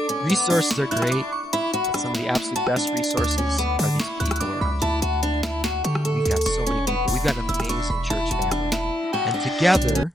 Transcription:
Already playing: D6
0.09 C#4, closed hi-hat
0.30 B3, closed hi-hat
0.50 D4, open hi-hat
0.71 E4 C#6, snare, closed hi-hat
0.91 E4 F#6, closed hi-hat
0.97 closed hi-hat
1.02 cross-stick, closed hi-hat
1.07 closed hi-hat
1.11 D4 D6, closed hi-hat
1.32 C#6
1.53 E4 B5, closed hi-hat
1.73 F#4, closed hi-hat
1.84 closed hi-hat
1.94 D4, cross-stick, closed hi-hat
2.15 E4, snare, closed hi-hat
2.35 snare, closed hi-hat
2.56 F#4 A5, closed hi-hat
2.67 cross-stick
2.76 D4, closed hi-hat
2.87 closed hi-hat
2.97 closed hi-hat
3.04 closed hi-hat
3.11 closed hi-hat
3.17 D2 D4 D6, closed hi-hat
3.24 closed hi-hat
3.31 closed hi-hat
3.38 C#4, closed hi-hat
3.58 B3, closed hi-hat
3.79 D3 D4, open hi-hat
4.00 E4 C#6, snare, closed hi-hat
4.20 D2 E4 F#6, closed hi-hat
4.26 closed hi-hat
4.31 cross-stick, closed hi-hat
4.36 closed hi-hat
4.40 D4 D6, closed hi-hat
4.61 C#2 B5
4.82 D2 E4 A5, closed hi-hat
5.02 D2 F#4, closed hi-hat
5.23 D4, closed hi-hat
5.43 E4, snare, closed hi-hat
5.64 F#4, snare, closed hi-hat
5.84 D3 G4 C#6, closed hi-hat
5.95 cross-stick
6.05 A4, closed hi-hat
6.25 D2, closed hi-hat
6.31 closed hi-hat
6.36 closed hi-hat
6.41 closed hi-hat
6.46 E1 D4 C#6, closed hi-hat
6.67 C#4, closed hi-hat
6.87 B3, closed hi-hat
7.08 E1 D4, open hi-hat
7.28 E4 B5, snare, closed hi-hat
7.49 E1 E4 E6, closed hi-hat
7.54 closed hi-hat
7.60 cross-stick, closed hi-hat
7.64 closed hi-hat
7.69 D4 C#6, closed hi-hat
7.90 E1 B5
8.10 E1 E4 A5, closed hi-hat
8.31 E1 F#4, closed hi-hat
8.42 closed hi-hat
8.51 D4, cross-stick, closed hi-hat
8.72 E4, snare, closed hi-hat
8.93 reverse cymbal
9.13 F#4 G5
9.34 D4
9.75 B1 D3 B3 D4 F#4 C#5, closed hi-hat
9.82 closed hi-hat
9.88 closed hi-hat
9.95 C#4, closed hi-hat

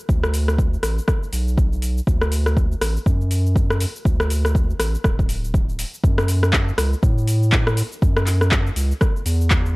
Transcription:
0.09 D2, kick, shaker
0.23 cross-stick, shaker
0.34 open hi-hat, shaker
0.48 cross-stick, shaker
0.58 kick, shaker
0.74 shaker
0.83 A1, cross-stick, open hi-hat, shaker
0.98 shaker
1.08 kick, cross-stick, shaker
1.23 shaker
1.33 B1, open hi-hat, shaker
1.48 shaker
1.58 kick, shaker
1.73 shaker
1.82 open hi-hat, shaker
1.98 shaker
2.07 D2, kick, shaker
2.22 cross-stick, shaker
2.32 open hi-hat, shaker
2.46 cross-stick, shaker
2.57 kick, shaker
2.72 shaker
2.81 A1, cross-stick, open hi-hat, shaker
2.97 shaker
3.06 F#2, kick, shaker
3.21 shaker
3.31 open hi-hat, shaker
3.46 shaker
3.56 kick, shaker
3.70 cross-stick, shaker
3.80 open hi-hat, shaker
3.96 shaker
4.05 D2, kick, shaker
4.20 cross-stick, shaker
4.30 open hi-hat, shaker
4.45 cross-stick, shaker
4.55 kick, shaker
4.70 shaker
4.80 A1, cross-stick, open hi-hat, shaker
4.95 shaker
5.04 D1, kick, cross-stick, shaker
5.19 kick, shaker
5.29 open hi-hat, shaker
5.44 shaker
5.54 kick, shaker
5.69 shaker
5.79 open hi-hat, shaker
5.94 shaker
6.04 F#2, kick, shaker
6.18 cross-stick, shaker
6.28 open hi-hat, shaker
6.43 cross-stick, shaker
6.53 kick, clap, shaker
6.68 shaker
6.78 C#2, cross-stick, open hi-hat, shaker
6.93 shaker
7.03 A2, kick, shaker
7.18 shaker
7.27 open hi-hat, shaker
7.43 shaker
7.52 kick, clap, shaker
7.67 cross-stick, shaker
7.77 open hi-hat, shaker
7.92 shaker
8.02 F#2, kick, shaker
8.17 cross-stick, shaker
8.27 clap, open hi-hat, shaker
8.41 cross-stick, shaker
8.51 kick, clap, shaker
8.67 shaker
8.76 C#2, open hi-hat, shaker
8.91 shaker
9.01 kick, cross-stick, shaker
9.16 shaker
9.26 E2, open hi-hat, shaker
9.41 shaker
9.51 kick, clap, shaker
9.66 shaker

